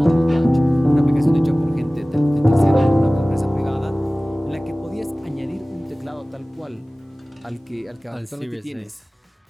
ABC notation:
X:1
M:6/8
L:1/8
Q:3/8=44
K:C
V:1 name="Felt piano" clef=bass
E,, C, D, E,2 D, | [C,,G,,D,G,Ec]6- | [C,,G,,D,G,Ec]6 |]